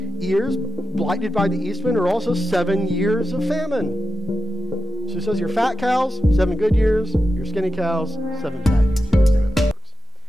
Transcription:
Already playing: analog synth pad G3 C4 A4
0.48 synth pluck G3 C4 A4
0.65 cross-stick
0.78 cross-stick, snare
0.95 synth pluck G3 C4 A4
1.38 synth pluck F3 D4 C5, analog synth pad F3 D4 C5
1.86 synth pluck F3 D4 C5
2.29 synth pluck F3 D4 C5
2.90 synth pluck F3 D4 C5
3.07 cross-stick
3.21 cross-stick, snare
3.37 synth pluck F3 D4 C5
3.81 synth pluck G3 F4 A#4, analog synth pad G3 F4 A#4, swell
4.28 synth pluck G3 F4 A#4
4.72 synth pluck G3 F4 A#4, cross-stick, snare
5.32 synth pluck G3 F4 A#4
5.50 cross-stick
5.63 cross-stick, snare
6.23 synth pluck F3 D4 A#4, analog synth pad F3 D4, kick
6.71 synth pluck F3 D4 A#4, kick
7.14 synth pluck F3 D4 A#4, kick, cross-stick, snare
8.66 fm bass A1, synth pluck G3 C4 A4, kick, closed hi-hat
8.96 closed hi-hat
9.13 fm bass G1, synth pluck G3 C4 A4, marimba C5, kick
9.26 closed hi-hat
9.57 synth pluck G3 C4 A4, marimba D5, kick, cross-stick, snare, closed hi-hat

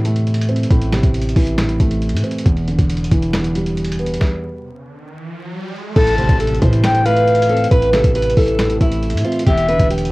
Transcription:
Already playing: 808-style bass A2, grand piano A2 C3 E3
0.05 grand piano A3, closed hi-hat
0.16 closed hi-hat
0.27 closed hi-hat
0.34 closed hi-hat
0.41 closed hi-hat
0.49 grand piano C4, closed hi-hat
0.56 closed hi-hat
0.63 closed hi-hat
0.71 808-style bass A1, grand piano A2, kick, closed hi-hat
0.82 closed hi-hat
0.92 grand piano C3, finger snap, snare, closed hi-hat
1.03 808-style bass A1, kick, closed hi-hat
1.14 closed hi-hat
1.22 closed hi-hat
1.29 closed hi-hat
1.36 808-style bass A1, grand piano E3, kick, open hi-hat
1.47 closed hi-hat
1.58 grand piano A2, finger snap, snare, closed hi-hat
1.69 closed hi-hat
1.80 808-style bass A1, grand piano A3, kick, closed hi-hat
1.91 closed hi-hat
2.02 closed hi-hat
2.09 808-style bass A2, closed hi-hat
2.17 closed hi-hat
2.24 grand piano C4, closed hi-hat
2.31 closed hi-hat
2.38 closed hi-hat
2.46 808-style bass E1, grand piano E2, kick, closed hi-hat
2.57 closed hi-hat
2.68 grand piano D3, closed hi-hat
2.79 808-style bass E1, kick, closed hi-hat
2.90 closed hi-hat
2.97 closed hi-hat
3.04 closed hi-hat
3.11 808-style bass E1, grand piano E3, kick, closed hi-hat
3.22 closed hi-hat
3.33 grand piano E2, finger snap, snare, closed hi-hat
3.44 closed hi-hat
3.55 grand piano G3, closed hi-hat
3.66 closed hi-hat
3.77 closed hi-hat
3.85 closed hi-hat
3.92 closed hi-hat
3.99 grand piano B3, closed hi-hat
4.06 closed hi-hat
4.14 closed hi-hat
4.21 kick, snare, riser
5.96 808-style bass A1, grand piano A2, steel-string acoustic guitar A4, soft synth lead A5, kick, closed hi-hat, crash, impact
6.07 closed hi-hat
6.18 grand piano C3, steel-string acoustic guitar C5, closed hi-hat
6.29 808-style bass A1, kick, closed hi-hat
6.40 steel-string acoustic guitar A4, closed hi-hat
6.47 closed hi-hat
6.55 closed hi-hat
6.62 808-style bass A2, grand piano E3, steel-string acoustic guitar C5, kick, closed hi-hat
6.73 closed hi-hat
6.84 grand piano A2, soft synth lead G5, finger snap, snare, closed hi-hat
6.95 closed hi-hat
7.05 grand piano A3, steel-string acoustic guitar B4, soft synth lead F5, closed hi-hat
7.17 closed hi-hat
7.27 closed hi-hat
7.35 closed hi-hat
7.42 closed hi-hat
7.49 grand piano C4, steel-string acoustic guitar A4, closed hi-hat
7.57 closed hi-hat
7.64 closed hi-hat
7.71 808-style bass A1, grand piano A2, steel-string acoustic guitar B4, kick, closed hi-hat
7.82 closed hi-hat
7.93 grand piano C3, steel-string acoustic guitar A4, finger snap, snare, closed hi-hat
8.04 808-style bass A1, kick, closed hi-hat
8.15 steel-string acoustic guitar B4, closed hi-hat
8.22 closed hi-hat
8.30 closed hi-hat
8.37 808-style bass A1, grand piano E3, steel-string acoustic guitar A4, kick, open hi-hat
8.48 closed hi-hat
8.59 grand piano A2, finger snap, snare, closed hi-hat
8.70 closed hi-hat
8.81 808-style bass A1, grand piano A3, steel-string acoustic guitar E4, kick, closed hi-hat
8.92 closed hi-hat
9.03 closed hi-hat
9.10 808-style bass A2, closed hi-hat
9.17 closed hi-hat
9.25 grand piano C4, steel-string acoustic guitar F4, closed hi-hat
9.32 closed hi-hat
9.39 closed hi-hat
9.46 808-style bass E1, grand piano E2, steel-string acoustic guitar G4, soft synth lead E5, kick, closed hi-hat
9.58 closed hi-hat
9.68 grand piano D3, steel-string acoustic guitar B4, closed hi-hat
9.79 808-style bass E1, kick, closed hi-hat
9.90 steel-string acoustic guitar G4, closed hi-hat
9.98 closed hi-hat
10.05 closed hi-hat

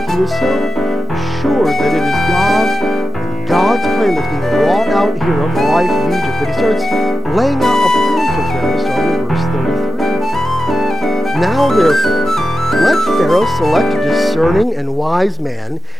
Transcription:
0.07 upright piano E1, flute A5
0.31 flute E5
0.41 upright piano G3 A3 B3 D4
0.75 upright piano G3 A3 B3 D4
1.09 upright piano E1 E2
1.44 upright piano G3 A3 B3 D4
1.65 flute F#5
1.79 upright piano G3 A3 B3 D4
1.91 flute F#5
1.99 flute G5
2.13 upright piano E1 E2
2.47 upright piano G3 A3 B3 D4
2.80 upright piano G3 A3 B3 D4
3.15 upright piano A1
3.49 upright piano G3 A3 B3 D4, flute G5
3.82 upright piano G3 A3 B3 D4
4.06 flute F#5
4.17 upright piano E1
4.41 flute D5
4.51 upright piano G3 A3 B3 D4
4.74 flute E5
4.86 upright piano G3 A3 B3 D4
5.21 upright piano E1 E2
5.54 upright piano G3 A3 B3 D4, flute A5
5.88 upright piano G3 A3 B3 D4
6.11 flute G5
6.22 upright piano E1
6.45 flute E5
6.56 upright piano G3 A3 B3 D4
6.80 flute F#5
6.91 upright piano G3 A3 B3 D4
7.25 upright piano E1
7.59 upright piano G3 A3 B3 D4, flute B5
7.94 upright piano G3 A3 B3 D4
8.17 flute A5
8.27 upright piano E1 E2
8.50 flute F#5
8.62 upright piano G3 A3 B3 D4
8.84 flute G5
8.95 upright piano G3 A3 B3 D4
9.29 upright piano E1 E2
9.64 upright piano G3 A3 B3 D4
9.98 upright piano G3 A3 B3 D4, flute G5
10.20 flute A5
10.32 upright piano E1, flute B5
10.46 flute C6
10.59 flute B5
10.67 upright piano G3 A3 B3 D4, flute A5
10.90 flute G5
11.01 upright piano G3 A3 B3 D4, flute F#5
11.24 flute G5
11.35 upright piano E1, flute A5
11.56 flute C6
11.69 upright piano G3 A3 B3 D4, flute E6
11.90 flute G6
12.03 upright piano G3 A3 B3 D4, flute F#6
12.26 flute E6
12.37 upright piano E1, flute D6
12.57 flute E6
12.71 upright piano G3 A3 B3 D4, flute G6
12.93 flute E6
13.06 upright piano G3 A3 B3 D4, flute D6
13.28 flute C6
13.41 upright piano E1, flute B5
13.62 flute A5
13.75 upright piano G3 A3 B3 D4, flute G5
13.96 flute D5
14.08 upright piano G3 A3 B3 D4
14.43 upright piano E1 E2

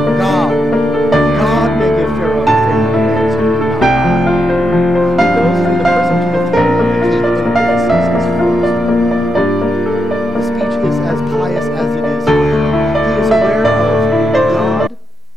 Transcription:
Already playing: upright piano G2 D3 A#3 D4 A4 A#4 D5, ambient pad A#3 D5 A5
0.07 upright piano A#3
0.28 upright piano D4
0.49 upright piano A4
0.72 upright piano A#3
0.94 upright piano A4
1.12 upright piano D2 D5, ambient pad A3 E4 D5
1.35 upright piano A3
1.56 upright piano E4
1.80 upright piano A4
2.02 upright piano A3
2.25 upright piano A4
2.47 upright piano A2 A5
2.71 upright piano A3
2.94 upright piano E4
3.16 upright piano A4
3.38 upright piano A3
3.61 upright piano A4
3.81 upright piano C2 G5, ambient pad C4 F4 C5
4.04 upright piano F3
4.26 upright piano F4
4.49 upright piano C5
4.72 upright piano F3
4.95 upright piano C5
5.18 upright piano G2 F5
5.42 upright piano F3
5.65 upright piano F4
5.85 upright piano C5 F5
6.10 upright piano F3
6.34 upright piano C5
6.53 upright piano A#1 A#4, ambient pad A#3 D5
6.79 upright piano A#3
7.02 upright piano F4
7.24 upright piano D5
7.46 upright piano A#3
7.55 upright piano F5
7.68 upright piano D5
7.90 upright piano F2 E5
8.15 upright piano A#3
8.39 upright piano F4
8.63 upright piano D5
8.88 upright piano A#3
9.11 upright piano D5
9.35 upright piano G2 D5, ambient pad A4
9.61 upright piano A#3
9.86 upright piano A4
10.11 upright piano D5
10.35 upright piano A#3
10.61 upright piano D5
10.83 upright piano D3
11.10 upright piano A#3
11.32 upright piano A4
11.56 upright piano D5
11.80 upright piano A#3
12.04 upright piano D5
12.27 upright piano D2 A4, ambient pad A3 E4 D5
12.52 upright piano A3
12.73 upright piano E4
12.95 upright piano D5
13.18 upright piano A3
13.31 upright piano E5
13.41 upright piano D5
13.64 upright piano A2 D5
13.88 upright piano A3
14.12 upright piano E4
14.33 upright piano C5 D5
14.58 upright piano A3
14.80 upright piano D5

